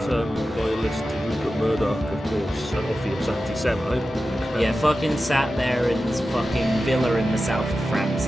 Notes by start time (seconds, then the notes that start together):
Already playing: D3 A3 D4 F#4 A4 B4 E5 F#5 D6
0.10 D2 A4, kick
0.34 D2 F#4 C5, snare, open hi-hat
0.57 D3 A3 D4 F#4 B4, kick
0.81 D2 D3 A3 D4 F#4 A4, kick, open hi-hat
0.85 D5
1.05 D2 B4
1.29 D2 A4 E5, snare, open hi-hat
1.53 D2 F#4 D5
1.77 C3 A4, kick, open hi-hat
2.00 D2 A4, kick
2.24 D2 F#4, snare, open hi-hat
2.47 D2 D3 A3 D4 F#4 B4, kick
2.70 C2 C3 E3 G3 C4 E4 G4 A4 E5 G5 D6, kick, open hi-hat
2.95 C2 B4
3.18 C2 A4 C5, snare, open hi-hat
3.42 C2 G4
3.66 E2 A4 B4, kick, open hi-hat
3.90 C2 A4, kick
4.13 C2 G4 C5, snare, open hi-hat
4.37 C3 E3 G3 C4 E4 C5, kick
4.60 C2 C3 E3 G3 C4 E4 A4, kick, open hi-hat
4.64 G4 D5
4.84 C2 B4
5.08 C2 A4, snare, open hi-hat
5.32 C2 G4
5.57 A2 A4, kick, snare
5.69 snare
5.79 C2 A4 C5, snare
5.94 snare
6.02 C2 G4, snare
6.17 snare
6.26 C2 C3 E3 G3 C4 E4 C5, snare
6.41 snare
6.50 C2 C3 E3 G3 C4 A4 C5 E5 G5 E6, kick, crash
6.54 E4
6.75 C2 B4
6.99 C2 E3 G3 C4 A4, snare, crash
7.03 E4
7.22 C3 G3 C4 G4
7.46 C2 C3 E3 G3 C4 E4 A4 D5, crash
7.69 C2 G3 C4 E4 A4, kick
7.94 C3 E3 G3 C4 E4 G4, snare, crash
8.18 C2 C5, kick